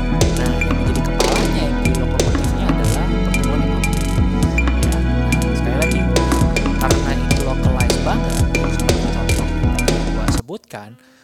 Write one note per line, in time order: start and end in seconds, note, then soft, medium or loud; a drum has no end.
0.00 2.43 E1 loud
0.00 0.12 E3 loud
0.00 2.40 G3 medium
0.00 0.71 B3 medium
0.00 6.37 C#4 medium
0.00 0.44 E4 medium
0.00 2.40 B4 loud
0.12 0.20 E3 loud
0.21 kick loud
0.21 snare loud
0.37 closed hi-hat medium
0.46 0.61 E3 medium
0.46 2.42 D#4 medium
0.46 closed hi-hat soft
0.61 claves medium
0.71 0.84 B3 medium
0.71 percussion blips medium
0.86 0.94 B3 medium
0.86 kick medium
0.96 1.09 E3 loud
0.96 closed hi-hat medium
1.20 snare loud
1.24 snare medium
1.28 snare medium
1.32 snare medium
1.36 1.45 E3 medium
1.36 snare medium
1.36 closed hi-hat medium
1.36 claves medium
1.38 snare soft
1.40 snare soft
1.43 snare soft
1.43 closed hi-hat medium
1.61 1.68 B3 medium
1.70 1.83 B3 medium
1.85 1.94 E3 loud
1.85 kick medium
1.85 closed hi-hat medium
1.85 claves medium
1.95 closed hi-hat medium
2.20 2.34 E3 medium
2.20 snare loud
2.27 kick loud
2.35 percussion blips loud
2.44 4.41 F#1 loud
2.44 4.41 F#3 medium
2.44 2.58 B3 medium
2.44 6.37 E4 medium
2.44 4.41 A4 medium
2.44 kick medium
2.44 closed hi-hat medium
2.60 2.68 B3 medium
2.69 2.82 E3 loud
2.69 percussion blips loud
2.85 kick medium
2.85 closed hi-hat soft
2.86 kick medium
2.86 closed hi-hat soft
2.88 kick medium
2.88 closed hi-hat soft
2.90 kick soft
2.90 closed hi-hat soft
2.92 kick soft
2.92 closed hi-hat medium
2.94 closed hi-hat medium
3.09 3.18 E3 medium
3.34 3.42 B3 medium
3.34 closed hi-hat medium
3.34 claves medium
3.44 3.57 B3 medium
3.44 closed hi-hat medium
3.59 3.67 E3 loud
3.84 closed hi-hat medium
3.84 claves medium
3.93 4.08 E3 medium
3.93 closed hi-hat soft
3.97 closed hi-hat soft
4.01 closed hi-hat soft
4.05 closed hi-hat soft
4.09 closed hi-hat soft
4.11 closed hi-hat soft
4.13 closed hi-hat soft
4.16 4.31 B3 medium
4.16 kick loud
4.16 closed hi-hat soft
4.33 4.41 B3 medium
4.43 6.39 B1 loud
4.43 4.56 E3 loud
4.43 6.39 A3 medium
4.43 6.39 B4 medium
4.43 kick medium
4.43 closed hi-hat medium
4.58 claves medium
4.68 percussion blips medium
4.83 4.92 E3 medium
4.83 kick medium
4.83 closed hi-hat medium
4.92 closed hi-hat medium
5.08 5.16 B3 medium
5.17 5.30 B3 medium
5.32 5.41 E3 loud
5.32 closed hi-hat medium
5.32 claves medium
5.42 closed hi-hat medium
5.67 5.80 F#3 medium
5.82 closed hi-hat medium
5.82 claves medium
5.84 claves soft
5.87 claves soft
5.89 closed hi-hat medium
5.89 claves soft
5.91 6.05 E3 medium
5.91 claves soft
5.95 claves soft
5.99 claves soft
6.03 6.16 D#3 medium
6.03 claves soft
6.16 6.30 E4 loud
6.16 snare loud
6.32 6.41 F#3 medium
6.32 closed hi-hat medium
6.32 percussion blips loud
6.34 closed hi-hat medium
6.36 closed hi-hat soft
6.39 10.36 E1 medium
6.39 8.37 E4 medium
6.39 10.34 B4 medium
6.39 closed hi-hat soft
6.41 6.54 E3 loud
6.41 10.34 G3 medium
6.41 10.40 C#4 medium
6.41 kick loud
6.41 closed hi-hat medium
6.56 snare medium
6.56 claves medium
6.66 percussion blips medium
6.81 6.90 E3 medium
6.81 closed hi-hat medium
6.91 kick loud
6.91 snare loud
6.91 closed hi-hat medium
7.06 7.14 B3 medium
7.15 7.29 B3 medium
7.31 7.39 E3 loud
7.31 kick loud
7.31 snare medium
7.31 closed hi-hat medium
7.31 claves medium
7.40 closed hi-hat medium
7.65 7.80 E3 medium
7.65 kick loud
7.80 kick loud
7.80 closed hi-hat medium
7.80 claves medium
7.90 8.03 B3 medium
7.90 snare loud
7.90 closed hi-hat medium
8.05 8.13 B3 medium
8.15 8.28 E3 loud
8.30 closed hi-hat soft
8.32 closed hi-hat soft
8.35 closed hi-hat soft
8.37 closed hi-hat medium
8.39 10.36 D#4 medium
8.39 kick loud
8.39 closed hi-hat medium
8.55 8.64 E3 medium
8.55 snare medium
8.55 claves medium
8.64 percussion blips medium
8.80 8.88 B3 medium
8.80 closed hi-hat medium
8.89 9.02 B3 medium
8.89 kick loud
8.89 snare loud
8.89 closed hi-hat medium
9.04 9.13 E3 loud
9.29 kick loud
9.29 snare medium
9.29 closed hi-hat medium
9.29 claves medium
9.32 closed hi-hat medium
9.34 closed hi-hat soft
9.36 closed hi-hat soft
9.39 9.53 E3 medium
9.39 closed hi-hat medium
9.63 9.77 B3 medium
9.63 kick loud
9.79 9.87 B3 medium
9.79 closed hi-hat medium
9.79 claves medium
9.88 10.02 E3 loud
9.88 snare loud
9.88 closed hi-hat medium
10.28 10.37 E3 medium
10.28 kick medium
10.28 closed hi-hat medium
10.28 percussion blips medium
10.35 percussion blips medium